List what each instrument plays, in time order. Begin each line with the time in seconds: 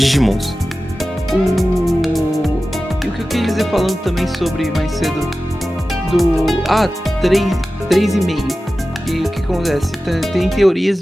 Already playing: string section F3 G#3 C4 G5
0.02 kalimba G#4, udu, cabasa
0.13 fretless electric bass F1, kick, cabasa
0.31 kalimba D#4, cabasa
0.43 closed hi-hat, cabasa
0.60 fretless electric bass F1, udu, cabasa
0.71 kalimba F4, finger snap, cabasa
0.88 udu, cabasa
1.00 fretless electric bass F2, kalimba C4, oud D#4, closed hi-hat, cabasa
1.17 kick, cabasa
1.28 oud F4, cabasa
1.46 fretless electric bass F1, kalimba G#4, cabasa
1.58 kalimba F4, kick, closed hi-hat, cabasa
1.76 cabasa
1.87 fretless electric bass F1, cabasa
2.04 kalimba A#4, finger snap, cabasa
2.15 kalimba G#4, closed hi-hat, cabasa
2.32 kalimba D#4, cabasa
2.44 fretless electric bass F1, string section G#3 D#4, kick, cabasa
2.62 cabasa
2.73 oud D#4, kalimba F4, closed hi-hat, cabasa
2.90 fretless electric bass F1, kick, udu, cabasa
3.02 kalimba C4, finger snap, cabasa
3.20 udu, cabasa
3.30 fretless electric bass F2, oud C#4, closed hi-hat, cabasa
3.48 kalimba G#4, cabasa
3.59 oud D#4, cabasa
3.77 fretless electric bass C2, kalimba D#4, cabasa
3.89 closed hi-hat, cabasa
4.06 kick, cabasa
4.17 fretless electric bass F1, oud C4, kalimba F4, cabasa
4.35 finger snap, cabasa
4.46 kalimba C4, closed hi-hat, cabasa
4.63 udu, cabasa
4.75 fretless electric bass F1, oud D#4, kick, cabasa
4.92 kalimba G#4, cabasa
5.04 oud F4, closed hi-hat, cabasa
5.21 fretless electric bass F1, kalimba D#4, udu, cabasa
5.33 finger snap, cabasa
5.50 udu, cabasa
5.61 fretless electric bass F2, kalimba F4, closed hi-hat, cabasa
5.79 kick, cabasa
5.90 kalimba C4, oud G4, cabasa
6.07 fretless electric bass C2, cabasa
6.19 kick, closed hi-hat, cabasa
6.36 kalimba G#4, cabasa
6.48 fretless electric bass F1, oud G#4, cabasa
6.65 kalimba D#4, finger snap, cabasa
6.77 closed hi-hat, cabasa
6.95 cabasa
7.05 fretless electric bass F1, oud D#4, kalimba F4, kick, cabasa
7.24 cabasa
7.34 kalimba C4, oud F4, closed hi-hat, cabasa
7.52 fretless electric bass F1, kick, udu, cabasa
7.64 finger snap, cabasa
7.80 kalimba G#4, udu, cabasa
7.92 fretless electric bass F2, oud G#4, closed hi-hat, cabasa
8.09 kalimba D#4, cabasa
8.21 cabasa
8.38 fretless electric bass C2, cabasa
8.50 kalimba F4, closed hi-hat, cabasa
8.67 kick, cabasa
8.78 fretless electric bass F1, kalimba C4, cabasa
8.96 finger snap, cabasa
9.07 closed hi-hat, cabasa
9.25 kalimba G#4, udu, cabasa
9.36 fretless electric bass F1, kick, cabasa
9.53 kalimba D#4, cabasa
9.65 closed hi-hat, cabasa
9.82 fretless electric bass F1, udu, cabasa
9.93 kalimba F4, finger snap, cabasa
10.12 udu, cabasa
10.22 fretless electric bass F2, kalimba C4, oud D#4, closed hi-hat, cabasa
10.40 kick, cabasa
10.51 oud C4, cabasa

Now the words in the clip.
Digimons. o. E o que eu quis dizer falando também sobre mais cedo do. Ah, 3,5. Porque o que acontece? Tem, tem teorias